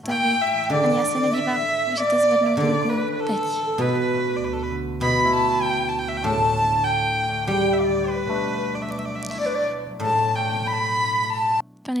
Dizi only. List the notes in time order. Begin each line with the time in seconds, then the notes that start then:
0.08 G5
0.71 D5
1.18 D5
1.32 E5
1.90 E5
1.96 D5 E5
2.43 E5
2.58 D5
2.90 B4
3.21 B4
3.25 A4
3.66 A4
3.82 B4
5.04 B5
5.66 A5
5.70 G5
6.26 A5
6.87 G5
7.48 G5
7.81 D5 E5
8.13 B4 D5
9.39 D5
9.46 B4
9.55 D5
10.00 A5
10.35 G5 A5
10.66 B5
10.73 A5
10.80 B5
11.13 B5
11.29 B5
11.33 A5